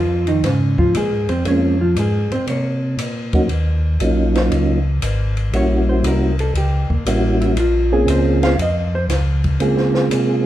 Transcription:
Already playing: F2 F3 F4
0.27 D#3 D#4, ride
0.43 G#2 C#3 C#4, snare, ride
0.78 F3 F4, kick
0.94 A#2 G#3 G#4, hi-hat pedal, ride
1.11 G#2
1.28 F2 C4 C5, ride
1.45 F2 G#3 A#3 C4 C#4 F4 C#5, ride
1.81 F3 F4
1.96 G#2 G#3 G#4, hi-hat pedal, ride
2.30 G#2 C4 C5, ride
2.47 C3 A#3 C#5, ride
2.97 A#2, hi-hat pedal, ride
3.33 F#3 A#3 C#4 D#4 F#4, kick, ride
3.48 D#2, ride
4.00 A#1 F#3 A#3 C#4 D#4 F4, hi-hat pedal, ride
4.35 snare, ride
4.50 C#2, ride
5.01 G#1, hi-hat pedal, ride
5.37 ride
5.52 A#1 G3 A#3 C#4 E4 F#4, ride
5.56 C#5
5.89 C5
6.03 C2, hi-hat pedal, ride
6.07 A#4
6.39 A4, ride
6.54 C#2 G4, ride
6.90 C#2 A#3, kick
7.05 A1 G3 A#3 C#4 E4 F#4, hi-hat pedal, ride
7.41 E4, ride
7.55 A#1, ride
7.59 F4
7.92 A#3 C4 C#4 F4 G#4
8.06 C#2 C5, hi-hat pedal, ride
8.43 F5, snare, ride
8.58 F2, ride
8.62 D#5
8.95 C5
9.09 C#2, snare, hi-hat pedal, ride
9.44 kick, ride
9.60 C#3 G#3 A#3 C4 F4 G#4, ride
9.77 snare
9.94 snare
10.10 C3, hi-hat pedal, ride

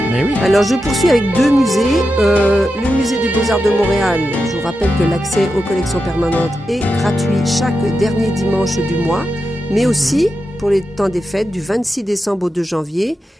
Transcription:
Already playing: G1 A4
0.33 C3 G3 A#3 D#4 G4
0.83 A1 D#3 G3 C4 G4 A4
1.33 D#3 G3 C4 G4 A4 C5
1.67 C4 G4 A4
1.83 D#2 D#3 G3 C4 G4 A4
2.35 D#3 G3 C4 G4 A4
2.78 A4
2.83 D#2 D#3 A#3 C#4 G4 A#4
3.33 D#3 A#3 C#4 G4 A#4
3.66 C#4 G4 A#4
3.82 A#1 D#3 A#3 C#4 G4 A4 A#4
4.33 D#3 A#3 C#4 G4 A#4
4.82 D2 D3 G3 C4 D4 G4
5.32 D3 G3 C4 D4 G4 A4
5.65 C4 D4 G4
5.81 A#1 D3 G3 C4 D4 G4
6.31 A1 D3 G3 C4 D4 G4
6.80 G1 G2 D3 F3 A#3 D4 G4 A#4

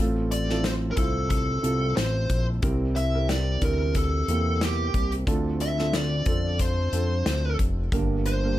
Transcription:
Already playing: C4 E4
0.00 A1 A2 A3 F4 A4
0.32 D5, closed hi-hat
0.49 C4 E4 F4 A4, snare
0.64 C5, snare, closed hi-hat
0.91 A#4
0.97 C2 C4 E4 F4 A4 C5, kick, closed hi-hat
1.30 A4, kick, closed hi-hat
1.62 C2 C4 E4 F4 A4, closed hi-hat
1.96 A1 C5, snare, closed hi-hat
2.30 A#1, kick, closed hi-hat
2.62 C2 C3 G3 C4 E4 G4 A#4, kick, closed hi-hat
2.96 E5, closed hi-hat
3.14 C4 E4 G4 A#4
3.29 D5, snare, closed hi-hat
3.61 D2 C4 E4 G4 A#4, kick, closed hi-hat
3.95 A4, kick, closed hi-hat
4.28 E2 A#3 C4 E4 G4, closed hi-hat
4.61 G4, snare, closed hi-hat
4.94 C2, kick, closed hi-hat
5.12 closed hi-hat
5.27 D2 D3 A3 C4 D4 F4 A4, kick, closed hi-hat
5.60 E5, closed hi-hat
5.78 C4 D4 F4 A4, snare
5.93 D5, snare, closed hi-hat
6.26 F2 C4 D4 F4 A4, kick, closed hi-hat
6.59 C5, kick, closed hi-hat
6.92 F2 C4 D4 F4 A4, closed hi-hat
7.26 D2, snare, closed hi-hat
7.59 F1, kick, closed hi-hat
7.92 G1 G2 D3 A#3 D4 G4 A#4, kick, closed hi-hat
8.26 C5, closed hi-hat
8.43 A#3 D4 G4 A#4

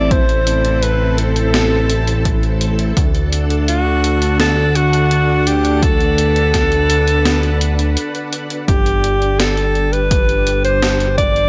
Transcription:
Already playing: A1 C4 E4 A4 D5
0.11 C5, kick, closed hi-hat
0.29 closed hi-hat
0.47 closed hi-hat
0.65 closed hi-hat
0.83 B4, closed hi-hat
1.18 A4, closed hi-hat
1.36 closed hi-hat
1.54 snare, closed hi-hat
1.90 closed hi-hat
2.07 closed hi-hat
2.25 kick, closed hi-hat
2.43 closed hi-hat
2.61 closed hi-hat
2.79 closed hi-hat
2.97 D2 D4 F#5, kick, closed hi-hat
3.15 closed hi-hat
3.33 closed hi-hat
3.50 closed hi-hat
3.68 F#4, closed hi-hat
4.04 closed hi-hat
4.22 closed hi-hat
4.40 A4, snare, closed hi-hat
4.75 F#4, closed hi-hat
4.93 closed hi-hat
5.11 closed hi-hat
5.47 G4, closed hi-hat
5.65 closed hi-hat
5.83 A4 B4, kick, closed hi-hat
6.00 closed hi-hat
6.18 closed hi-hat
6.36 closed hi-hat
6.54 kick, snare, closed hi-hat
6.72 closed hi-hat
6.90 closed hi-hat
7.08 closed hi-hat
7.25 snare, closed hi-hat
7.43 closed hi-hat
7.61 closed hi-hat
7.79 closed hi-hat
7.97 closed hi-hat
8.15 closed hi-hat
8.33 closed hi-hat
8.50 closed hi-hat
8.68 G1 D4 G4 D5, kick, closed hi-hat
8.86 closed hi-hat
9.04 closed hi-hat
9.22 closed hi-hat
9.39 A4, snare, closed hi-hat
9.57 closed hi-hat
9.75 closed hi-hat
9.92 B4, closed hi-hat
10.11 kick, closed hi-hat
10.29 closed hi-hat
10.47 closed hi-hat
10.64 C5, closed hi-hat
10.82 snare, closed hi-hat
11.00 closed hi-hat
11.18 D5, kick, closed hi-hat
11.36 closed hi-hat

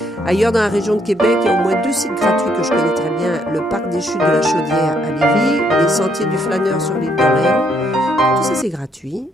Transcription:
Already playing: A#4
0.17 F2
0.68 A#1
1.20 A#3 F4 A#4 D5
1.34 A#3
1.46 D4 G5
1.58 F4
1.71 A#3 A#4 D5 F5
1.84 A#3
1.96 D4
2.09 F4
2.21 A3 A4 C5 D#5
2.35 C4
2.47 F4
2.59 C4
2.71 A#3 F4 A#4 D5
2.84 A#3
2.96 D4
3.09 F4
3.22 A#3
3.33 A#3
3.46 D4
3.58 F4
3.71 A#3
3.83 A#3
3.95 D4
4.07 F4
4.20 D#3 G4 A#4 D#5
4.33 A#3
4.45 D#4 A5
4.58 A#3
4.70 D#3 A#4 D#5 G5
4.84 D#4
4.96 A#3
5.09 D#4
5.21 D3 A#4 D5 F5
5.34 G#3
5.47 A#3
5.59 F4
5.70 D#3 G4 A#4 D#5
5.83 G3
5.95 A#3
6.09 G4
6.21 D#3
6.34 G3
6.46 A#3
6.57 G4
6.70 D#3
6.81 G3
6.95 A#3
7.06 G4
7.18 C3 C5 D#5 G5
7.31 G3
7.43 C4 C5 D#5 G5
7.56 D#4
7.69 C3
7.81 G3
7.93 C4 A#5
8.07 D#4
8.18 C3 D#5 G5 C6
8.31 G3
8.44 C4
8.56 D#4

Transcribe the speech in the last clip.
Ailleurs dans la région de Québec, il y a au moins deux sites gratuits que je connais très bien, le parc des chutes de la Chaudière à Lévis, les sentiers du flâneur sur l'île d'Orléans. Tout ça, c'est gratuit.